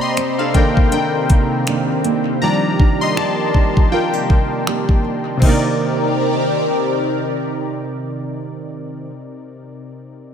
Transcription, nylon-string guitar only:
Already playing: C3 A#3 D4 G4
0.17 C4
0.39 D4
0.55 A#3
0.92 D4
1.30 D#3
1.67 D#3 A#3 D4
2.05 A#3
2.42 D#3
2.79 D4
3.17 G4
3.54 D4
3.92 F4
4.13 G4
4.29 A#3
4.67 A#3 D4 G4
5.04 D4
5.39 C3 D#3
5.45 A#3 D4

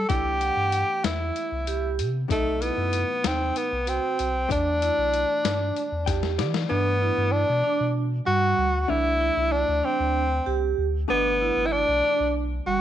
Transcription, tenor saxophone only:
0.09 G4
1.04 E4
2.32 A3
2.62 B3
3.27 C4
3.57 B3
3.89 C4
4.52 D4
6.70 B3
7.32 D4
8.27 F#4
8.81 F#4
8.90 E4
9.52 D4
9.85 C4
11.10 B3
11.66 E4
11.72 D4
12.66 F#4

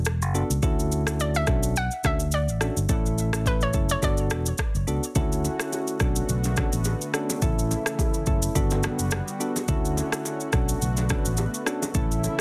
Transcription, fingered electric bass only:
Already playing: E1
0.22 F#1
0.50 C#2
0.63 D2
1.48 B1
2.05 D2
2.48 A1
2.77 G1
2.89 A1
3.74 F#1
4.03 G1
4.31 E1
4.75 F#1
4.87 C#2
5.16 D2
6.01 B1
6.29 B1
6.73 A1
7.42 A1
8.27 F#1
8.55 G1
8.99 F#1
9.69 D2
10.53 B1
10.82 B1
11.26 A1
11.95 A1

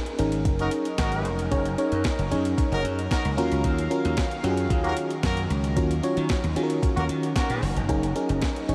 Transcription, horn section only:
0.59 D#4 F#4 A#4
0.99 D#4 F#4 A#4
2.72 D#4 F#4 A#4
3.11 D#4 F#4 A#4
4.84 A#3 F#4 A#4
5.24 A#3 F#4 A#4
6.96 A#3 F#4 A#4
7.36 A#3 F#4 A#4

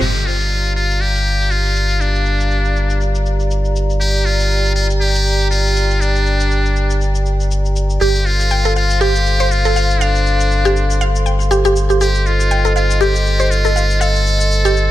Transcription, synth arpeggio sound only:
8.01 G4
8.51 G5
8.65 A4
8.76 F5
9.01 G4
9.40 C5
9.65 A4
9.76 F5
10.01 F5
10.65 G4
11.01 F5
11.26 G5
11.51 G4
11.65 G4
11.90 G4
12.01 G4
12.51 G5
12.65 A4
12.76 F5
13.01 G4
13.40 C5
13.65 A4
13.76 F5
14.01 F5
14.65 G4

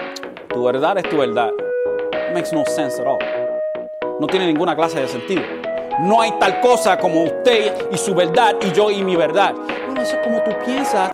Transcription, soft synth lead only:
1.05 G#4
1.59 B4
2.13 D#5
2.40 D#5
5.64 E5
5.91 G#5
6.45 F#5
6.72 E5
6.99 D#5
7.26 C#5
7.80 A#4
9.96 D#5
10.77 G#5
11.05 F#5

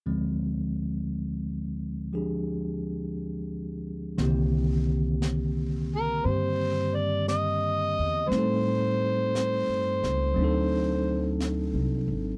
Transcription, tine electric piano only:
0.06 D2 D3 F3 G#3 C4
2.13 F3 D4 G4 G#4
4.18 D3 D#3 A#3 C4
4.22 G4
6.26 C4 G4
8.28 G3 A3
8.33 C4 D#4
8.39 A4
10.34 F#3 C4
10.39 D4 D#4
10.44 A4

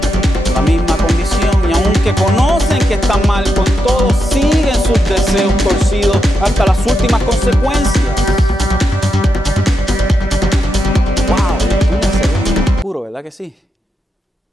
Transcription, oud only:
0.03 G3
0.13 D3
0.24 D3
0.35 C4
0.45 D3
0.56 D3
0.67 D4
0.78 G3
0.88 G3
0.99 G3
1.10 B3
1.20 G3
1.31 G3
1.42 G3
1.63 G3
1.74 G3
1.85 G3
1.95 G3
2.06 D4
2.17 G3
2.28 G3
2.38 D4
2.49 G3
2.60 G3
2.70 G3
2.81 B3
2.92 G3
3.03 G3
3.13 G3
3.24 G3
3.35 G3
3.45 G3
3.56 G3
3.67 G3
3.78 D4
3.88 G3
3.99 G3
4.10 D4
4.20 G3
4.31 G3
4.42 G3
4.53 B3
4.63 G3
4.74 G3
4.85 G3
4.95 G3
5.06 G3
5.17 G3
5.28 G3
5.38 G3
5.49 G3
5.60 G3
5.70 G3
5.81 C4
5.92 D3
6.03 D3
6.13 D3
6.24 G3
6.35 D3
6.45 D3
6.56 G3
6.67 D3
6.78 D3
6.88 G3
6.99 D3
7.20 C4
7.31 D3
7.42 D3
7.53 D4
7.63 G3
7.74 G3
7.85 G3
7.95 B3
8.06 G3
8.17 G3
8.28 G3
8.38 G3
8.49 G3
8.60 G3
8.70 G3
8.81 G3
8.92 D4
9.03 G3
9.13 G3
9.24 D4
9.35 G3
9.45 G3
9.56 G3
9.67 B3
9.78 G3
9.88 G3
9.99 G3
10.20 G3
10.31 G3
10.42 G3
10.53 G3
10.63 D4
10.74 G3
10.85 G3
10.95 C4
11.06 D3
11.17 D3
11.28 D3
11.38 G3
11.49 D3
11.60 D3
11.70 G3
11.92 D3
12.03 F#3
12.13 D3
12.24 D3
12.35 F#3
12.45 D3
12.56 D3
12.67 C4
12.78 D3

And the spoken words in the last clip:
en la misma condición y aunque conocen que están mal con todo, siguen sus deseos torcidos hasta las últimas consecuencias. Wow, el túnel se ve bien oscuro, ¿verdad que sí?